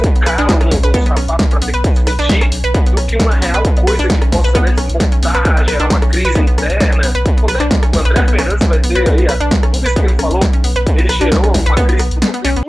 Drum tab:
HH |xxoxxxoxxxoxxxox|xxoxxxoxxxoxxxox|xxoxxxoxxxoxxxox|xxoxxxoxxxoxxxox|
SD |--r-oro---r-o---|--r-or----r-o---|--r-oro---r-o---|--r-or----r-o---|
BD |o---o-o-o---o---|o---o---o---o---|o---o-o-o---o---|o---o---o---o---|

HH |xxoxxxoxxxoxxxox|xxoxxxoxxxoxxxox|xxoxxxoxxxoxxxox|
SD |--r-oro---r-o---|--r-or----r-o---|--r-oro---r-o---|
BD |o---o-o-o---o---|o---o---o---o---|o---o-o-o-------|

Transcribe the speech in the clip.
um calo no, no sapato para ter que desmentir do que uma real coisa que possa né, desmontar, gerar uma crise interna. Quando é que o André Fernandes vai ter aí tudo isso que ele falou? Ele gerou alguma crise para o governo? Não